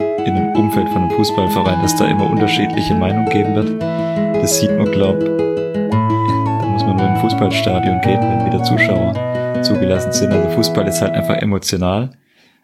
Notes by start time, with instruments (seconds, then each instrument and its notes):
Already playing: nylon-string guitar E4, flute E5
0.00 nylon-string guitar G#4
0.18 nylon-string guitar E4, flute F#5
0.36 nylon-string guitar G#3
0.55 nylon-string guitar E4, flute G#5
0.72 nylon-string guitar G#3
0.91 nylon-string guitar E4
1.10 nylon-string guitar G#4
1.28 nylon-string guitar E4, flute A5
1.47 nylon-string guitar G#3
1.65 nylon-string guitar E3, flute G#5
1.83 nylon-string guitar D#4
2.00 nylon-string guitar A3
2.19 nylon-string guitar A4
2.37 nylon-string guitar D#4, flute F#5
2.56 nylon-string guitar A3
2.73 nylon-string guitar D#4, flute G#5
2.91 nylon-string guitar A3
3.10 nylon-string guitar D#4, flute F#5
3.27 nylon-string guitar A4
3.44 nylon-string guitar D#4
3.62 nylon-string guitar A3
3.79 nylon-string guitar E3, flute E5
3.99 nylon-string guitar E4
4.16 nylon-string guitar G#3
4.34 nylon-string guitar G#4
4.51 nylon-string guitar E4, flute C#5
4.69 nylon-string guitar G#3
4.84 nylon-string guitar E4, flute B4
5.03 nylon-string guitar G#3
5.20 nylon-string guitar E4
5.39 nylon-string guitar G#4
5.57 nylon-string guitar E4
5.74 nylon-string guitar G#3
5.91 nylon-string guitar A2, flute B5
6.10 nylon-string guitar E4
6.28 nylon-string guitar C#4
6.46 nylon-string guitar C#5, flute A5
6.62 nylon-string guitar E4, flute G#5
6.80 nylon-string guitar C#4
6.98 nylon-string guitar E3, flute F#5
7.15 nylon-string guitar E4
7.32 nylon-string guitar C#4
7.50 nylon-string guitar C#5, flute E5
7.67 nylon-string guitar E4, flute F#5
7.86 nylon-string guitar C#4
8.04 nylon-string guitar A#2, flute G5
8.22 nylon-string guitar E4
8.40 nylon-string guitar C#4
8.59 nylon-string guitar C#5, flute F#5
8.76 nylon-string guitar E4, flute E5
8.96 nylon-string guitar C#4
9.14 nylon-string guitar B2, flute D#5
9.35 nylon-string guitar F#4
9.54 nylon-string guitar B3
9.74 nylon-string guitar B4, flute C#5
9.94 nylon-string guitar F#4, flute D#5
10.14 nylon-string guitar B3
10.31 nylon-string guitar E3 B3 G#4
10.35 flute E5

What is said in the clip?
in einem Umfeld von einem Fußballverein, dass da immer unterschiedliche Meinungen geben wird. Das sieht man, glaub, da muss man nur in ein Fußballstadion gehen, wenn wieder Zuschauer zugelassen sind. Also Fußball ist halt einfach emotional